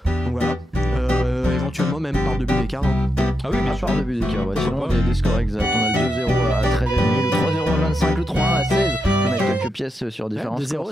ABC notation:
X:1
M:4/4
L:1/16
Q:"Swing" 1/4=174
K:Em
V:1 name="Violin"
z16 | z16 | z16 | z16 |
f4 e4 d2 e2 d2 B2- | B12- B2 z2 | f4 e4 d2 e2 c2 ^A2 |]
V:2 name="Steel-string acoustic guitar"
[E,B,DG]2 z2 [E,B,DG] z3 [E,B,DG]2 z2 [E,B,DG] z3 | [D,=F,CDA]2 z2 [D,F,CDA] z3 [D,F,B,DG]2 z2 [D,F,B,DG] z3 | [C,G,B,EG]2 z2 [C,G,B,EG] z3 [C,G,B,EG]2 z2 [C,G,B,EG] z3 | [C,E,A,EF]2 z2 [C,E,A,EF] z3 [=F,C_EA]2 z2 [F,CEA] z3 |
[E,B,DG]2 z2 [E,B,DG] z3 [E,B,DG]2 z2 [E,B,DG] z3 | [D,=F,B,DG]2 z2 [D,F,B,DG] z3 [D,F,B,DG]2 z2 [D,F,B,DG] z3 | [C,G,B,EG]2 z2 [C,G,B,EG] z3 [C,G,B,EG]2 z2 [C,G,B,EG] z3 |]
V:3 name="Upright bass" clef=bass
E,,8 B,,,8 | D,,8 G,,,8 | C,,8 G,,,8 | F,,,8 =F,,,8 |
E,,8 B,,,8 | G,,8 D,,8 | C,,8 G,,8 |]